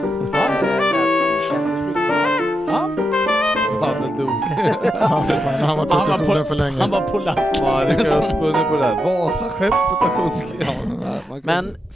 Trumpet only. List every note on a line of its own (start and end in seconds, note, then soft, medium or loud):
0.33 0.50 A4 medium
0.48 0.62 G4 medium
0.63 0.81 A#4 medium
0.79 0.92 D5 loud
0.93 1.62 C#5 loud
1.96 2.12 A4 medium
2.10 2.27 A#4 loud
2.25 2.41 C5 loud
2.39 2.53 A4 medium
3.12 3.25 C5 loud
3.27 3.43 D5 loud
3.42 3.55 D#5 loud
3.56 3.65 C5 loud